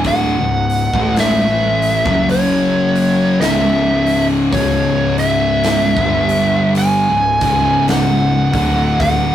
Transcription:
0.00 0.34 D1 medium
0.00 0.36 D2 medium
0.00 0.37 A2 medium
0.00 0.37 D3 loud
0.04 1.14 F#5 loud
0.04 kick loud
0.04 open hi-hat medium
0.38 0.90 C#1 medium
0.38 0.85 C#2 medium
0.38 0.85 G#2 medium
0.70 open hi-hat medium
0.94 2.02 A1 loud
0.94 2.05 A2 loud
0.94 2.05 E3 loud
0.94 2.05 A3 loud
0.94 kick medium
1.16 2.30 E5 loud
1.16 snare loud
1.16 open hi-hat medium
1.82 open hi-hat medium
2.05 3.37 F#1 medium
2.05 3.40 F#2 medium
2.05 3.40 C#3 medium
2.05 3.40 F#3 loud
2.05 kick loud
2.29 3.40 C#5 loud
2.29 open hi-hat medium
2.95 open hi-hat medium
3.40 4.49 C#1 medium
3.40 4.52 C#2 medium
3.40 4.52 G#2 loud
3.40 4.53 C#3 loud
3.40 4.25 E5 medium
3.40 snare loud
3.40 open hi-hat medium
4.06 open hi-hat medium
4.52 5.93 C#1 loud
4.52 5.96 C#2 medium
4.52 5.96 G#2 loud
4.52 5.96 C#3 loud
4.52 5.14 C#5 loud
4.52 kick medium
4.52 open hi-hat medium
5.18 6.73 E5 medium
5.18 open hi-hat medium
5.64 snare loud
5.64 open hi-hat medium
5.97 7.05 G1 loud
5.97 7.07 G2 medium
5.97 7.07 D3 medium
5.97 7.07 G3 loud
5.97 kick loud
6.29 open hi-hat medium
6.75 7.85 G#5 loud
6.75 open hi-hat medium
7.09 7.40 C#1 medium
7.09 7.40 C#2 medium
7.09 7.41 G#2 medium
7.41 8.49 C#1 medium
7.41 8.52 C#2 medium
7.41 8.52 G#2 medium
7.41 8.52 C#3 loud
7.41 kick loud
7.41 open hi-hat medium
7.88 9.00 F#5 medium
7.88 snare loud
7.88 open hi-hat medium
8.53 9.29 D1 medium
8.53 9.31 D2 medium
8.53 9.31 A2 medium
8.53 9.31 D3 loud
8.53 kick loud
8.53 open hi-hat medium
9.00 9.35 F#5 loud
9.00 kick loud
9.00 open hi-hat medium

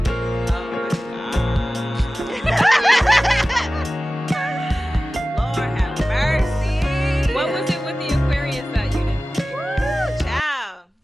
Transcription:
0.05 0.43 A#1 medium
0.05 3.41 G#3 medium
0.05 0.55 A#3 loud
0.05 3.41 A#3 medium
0.05 3.41 C#4 medium
0.05 0.55 F4 medium
0.05 0.56 G#4 medium
0.05 0.56 C5 medium
0.05 0.56 C#5 loud
0.05 kick loud
0.05 closed hi-hat medium
0.10 0.75 A#4 medium
0.47 kick medium
0.47 closed hi-hat medium
0.72 1.19 A#3 medium
0.72 1.19 F4 medium
0.72 1.20 G#4 medium
0.72 1.20 C5 medium
0.72 1.20 C#5 medium
0.77 1.55 A#4 medium
0.90 snare loud
0.90 closed hi-hat medium
1.32 1.55 A#1 medium
1.32 2.62 A#3 medium
1.32 2.62 F4 medium
1.32 2.62 G#4 medium
1.32 2.62 C5 medium
1.32 2.63 C#5 medium
1.32 closed hi-hat medium
1.56 2.10 A#2 medium
1.56 kick medium
1.75 closed hi-hat medium
1.99 kick medium
2.15 closed hi-hat medium
2.19 2.31 F4 medium
2.19 2.31 G#4 medium
2.19 2.31 C#5 medium
2.19 muted upright bass stroke soft
2.44 2.59 A#1 medium
2.57 snare loud
2.57 closed hi-hat medium
2.63 3.05 A#4 medium
3.01 3.39 A#1 medium
3.01 3.15 F4 medium
3.01 3.16 G#4 medium
3.01 4.32 C#5 medium
3.01 kick loud
3.01 open hi-hat medium
3.05 3.16 C#5 medium
3.43 3.81 D#2 loud
3.43 4.73 D#3 loud
3.43 5.96 D#3 medium
3.43 6.79 F#3 medium
3.43 4.73 A#3 medium
3.43 5.95 C#4 medium
3.43 5.95 D#4 medium
3.43 4.73 D#4 medium
3.43 4.73 F#4 medium
3.43 5.95 G#4 medium
3.43 4.74 G#4 medium
3.43 4.74 C#5 loud
3.43 kick loud
3.43 closed hi-hat medium
3.85 closed hi-hat medium
4.28 5.16 F#5 loud
4.28 snare loud
4.28 closed hi-hat medium
4.70 4.92 D#2 medium
4.70 kick loud
4.70 closed hi-hat medium
4.95 5.11 D#3 medium
4.95 kick medium
5.14 6.01 F5 loud
5.14 muted hollow-body jazz guitar stroke soft
5.14 muted upright bass stroke soft
5.14 closed hi-hat medium
5.38 5.74 A#1 medium
5.38 kick medium
5.54 5.98 D#3 medium
5.54 5.98 A#3 medium
5.54 5.99 F4 medium
5.54 5.72 F#4 medium
5.54 5.97 F#4 medium
5.54 5.72 G#4 medium
5.54 5.99 G#4 medium
5.54 closed hi-hat medium
5.58 5.99 C#5 medium
5.58 5.73 C#5 medium
5.79 kick medium
5.96 6.19 G#1 medium
5.96 6.81 G#3 medium
5.96 6.67 G#3 medium
5.96 6.68 D#4 medium
5.96 6.68 F#4 medium
5.96 6.68 A#4 medium
5.96 6.68 C5 medium
5.96 muted hollow-body jazz guitar stroke soft
5.96 snare loud
5.96 closed hi-hat medium
6.01 6.85 D#5 loud
6.22 6.38 C2 medium
6.39 6.77 G#1 medium
6.39 6.63 D#4 medium
6.39 6.63 F#4 medium
6.39 6.64 C5 medium
6.39 kick medium
6.39 open hi-hat medium
6.82 7.19 C#2 medium
6.82 10.17 C#3 medium
6.82 7.31 C#3 loud
6.82 7.32 C#4 medium
6.82 10.17 D#4 medium
6.82 7.32 D#4 medium
6.82 7.32 F4 loud
6.82 7.32 C#5 loud
6.82 10.40 F5 medium
6.82 kick loud
6.82 closed hi-hat medium
6.86 7.28 C#5 loud
7.23 kick medium
7.23 closed hi-hat medium
7.28 9.39 C5 medium
7.48 7.95 C#3 medium
7.48 7.95 C#4 medium
7.48 7.96 D#4 medium
7.48 7.96 F4 medium
7.48 7.96 G#4 medium
7.67 snare loud
7.67 closed hi-hat medium
8.09 8.31 C#2 loud
8.09 9.38 C#3 medium
8.09 9.38 C#4 medium
8.09 9.38 D#4 medium
8.09 8.17 E4 medium
8.09 9.39 C5 medium
8.09 closed hi-hat medium
8.16 9.42 F4 medium
8.33 8.50 C#3 medium
8.33 kick medium
8.52 muted upright bass stroke soft
8.52 closed hi-hat medium
8.76 9.13 G#1 medium
8.76 kick medium
8.92 9.06 D#4 medium
8.92 9.07 F4 medium
8.92 closed hi-hat medium
8.96 9.07 C5 medium
9.35 snare loud
9.35 closed hi-hat medium
9.39 9.81 C#5 medium
9.77 10.15 A#1 medium
9.77 9.91 D#4 medium
9.77 9.91 F4 medium
9.77 9.92 C5 medium
9.77 kick medium
9.77 open hi-hat medium
9.82 10.40 D#5 medium
10.20 10.40 D#2 loud
10.20 10.40 D#3 loud
10.20 10.40 D#3 medium
10.20 10.40 F#3 medium
10.20 10.40 C#4 medium
10.20 10.40 D#4 medium
10.20 10.40 F4 medium
10.20 10.40 F#4 medium
10.20 10.40 G#4 medium
10.20 10.40 C#5 loud
10.20 kick loud
10.20 closed hi-hat medium

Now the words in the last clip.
Knew. Oh my Ugh. god. Lord have mercy. What was it with the Aquarius that you didn't like? Woo, child.